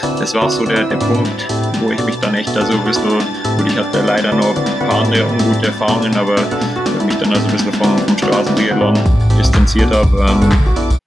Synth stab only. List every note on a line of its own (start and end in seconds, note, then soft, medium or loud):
0.03 0.23 D3 medium
0.03 0.23 C4 medium
0.03 0.23 E4 medium
0.03 0.23 F#4 medium
0.03 0.23 B4 medium
0.03 0.23 D5 loud
0.41 0.60 D3 medium
0.41 0.60 C4 medium
0.41 0.60 E4 medium
0.41 0.60 F#4 medium
0.41 0.60 B4 medium
0.41 0.60 D5 loud
0.66 0.84 D3 medium
0.66 0.84 C4 medium
0.66 0.84 E4 medium
0.66 0.84 F#4 medium
0.66 0.84 B4 medium
0.66 0.84 D5 medium
0.90 0.99 D3 medium
0.90 0.99 C4 medium
0.90 0.99 E4 medium
0.90 0.99 F#4 medium
0.90 0.99 B4 medium
0.90 0.99 D5 medium
1.01 1.21 A2 medium
1.01 1.21 C4 medium
1.01 1.21 E4 medium
1.01 1.21 F#4 medium
1.01 1.21 B4 medium
1.01 1.21 D5 loud
1.49 1.69 A2 medium
1.49 1.69 C4 medium
1.49 1.69 E4 medium
1.49 1.69 G4 medium
1.49 1.69 A4 medium
1.49 1.69 E5 medium
1.98 2.12 B2 medium
1.98 2.12 B3 medium
1.98 2.12 D4 medium
1.98 2.12 F#4 medium
1.98 2.12 A4 medium
1.98 2.12 D5 loud
2.47 2.59 B2 medium
2.47 2.59 B3 medium
2.47 2.59 D4 medium
2.47 2.59 F#4 medium
2.47 2.59 A4 medium
2.47 2.59 E5 medium
2.61 2.71 B2 loud
2.61 2.71 B3 medium
2.61 2.71 D4 medium
2.61 2.71 F#4 medium
2.61 2.71 A4 medium
2.61 2.71 F#5 loud
2.96 3.10 B3 medium
2.96 3.10 D4 medium
2.96 3.10 F#4 medium
2.96 3.10 A4 medium
2.96 3.10 D5 medium
3.45 3.59 A2 medium
3.45 3.59 C4 medium
3.45 3.59 E4 medium
3.45 3.59 G4 medium
3.45 3.59 A4 medium
3.45 3.59 E5 loud
3.93 4.13 D3 medium
3.93 4.13 C4 medium
3.93 4.13 E4 medium
3.93 4.13 F#4 medium
3.93 4.13 B4 medium
3.93 4.13 D5 loud
4.32 4.50 D3 medium
4.32 4.50 C4 medium
4.32 4.50 E4 medium
4.32 4.50 F#4 medium
4.32 4.50 B4 medium
4.32 4.50 D5 loud
4.56 4.75 D3 medium
4.56 4.75 C4 medium
4.56 4.75 E4 medium
4.56 4.75 F#4 medium
4.56 4.75 B4 medium
4.56 4.75 D5 loud
4.81 4.89 D3 medium
4.81 4.89 C4 medium
4.81 4.89 E4 medium
4.81 4.89 F#4 medium
4.81 4.89 B4 medium
4.81 4.89 F#5 loud
4.91 5.37 A2 medium
4.91 5.37 C4 medium
4.91 5.37 E4 medium
4.91 5.37 G4 medium
4.91 5.37 A4 medium
4.91 5.37 D5 medium
5.40 5.60 A2 medium
5.40 5.60 C4 medium
5.40 5.60 E4 medium
5.40 5.60 G4 medium
5.40 5.60 A4 medium
5.40 5.60 E5 medium
5.88 6.02 B2 loud
5.88 6.02 B3 medium
5.88 6.02 D4 medium
5.88 6.02 F#4 medium
5.88 6.02 A4 medium
5.88 6.02 D5 loud
6.37 6.49 B2 medium
6.37 6.49 B3 medium
6.37 6.49 D4 medium
6.37 6.49 F#4 medium
6.37 6.49 A4 medium
6.37 6.49 E5 medium
6.51 6.62 B2 loud
6.51 6.62 B3 medium
6.51 6.62 D4 medium
6.51 6.62 F#4 medium
6.51 6.62 A4 medium
6.51 6.62 F#5 loud
6.86 7.00 B3 medium
6.86 7.00 D4 medium
6.86 7.00 F#4 medium
6.86 7.00 A4 medium
6.86 7.00 D5 loud
7.35 7.49 A2 medium
7.35 7.49 C4 medium
7.35 7.49 E4 medium
7.35 7.49 G4 medium
7.35 7.49 A4 medium
7.35 7.49 E5 loud
7.84 8.04 D3 medium
7.84 8.04 C4 medium
7.84 8.04 E4 medium
7.84 8.04 F#4 medium
7.84 8.04 B4 medium
7.84 8.04 D5 loud
8.22 8.41 D3 loud
8.22 8.41 C4 medium
8.22 8.41 E4 medium
8.22 8.41 F#4 medium
8.22 8.41 B4 medium
8.22 8.41 D5 loud
8.47 8.65 D3 medium
8.47 8.65 C4 medium
8.47 8.65 E4 medium
8.47 8.65 F#4 medium
8.47 8.65 B4 medium
8.47 8.65 D5 loud
8.71 8.80 D3 medium
8.71 8.80 C4 medium
8.71 8.80 E4 medium
8.71 8.80 F#4 medium
8.71 8.80 B4 medium
8.71 8.80 F#5 loud
8.81 9.27 A2 medium
8.81 9.27 C4 medium
8.81 9.27 E4 medium
8.81 9.27 G4 medium
8.81 9.27 A4 medium
8.81 9.27 D5 loud
9.30 9.50 A2 medium
9.30 9.50 C4 medium
9.30 9.50 E4 medium
9.30 9.50 G4 medium
9.30 9.50 A4 medium
9.30 9.50 E5 medium
9.79 9.93 B2 loud
9.79 9.93 B3 medium
9.79 9.93 D4 medium
9.79 9.93 F#4 medium
9.79 9.93 A4 medium
9.79 9.93 D5 loud
10.27 10.39 B2 medium
10.27 10.40 B3 medium
10.27 10.39 D4 medium
10.27 10.39 F#4 medium
10.27 10.39 A4 medium
10.27 10.39 E5 medium
10.42 10.52 B2 loud
10.42 10.52 B3 medium
10.42 10.52 D4 medium
10.42 10.52 F#4 medium
10.42 10.52 A4 medium
10.42 10.52 F#5 loud
10.76 10.90 B3 medium
10.76 10.90 D4 medium
10.76 10.90 F#4 medium
10.76 10.90 A4 medium
10.76 10.90 D5 loud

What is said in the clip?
das war auch so der, der Punkt, wo ich mich dann echt da so ein bisschen, wo ich hatte leider noch paar andere ungute Erfahrungen, aber wo ich mich dann also ein bisschen vom, vom Straßentriathlon distanziert habe. Ähm,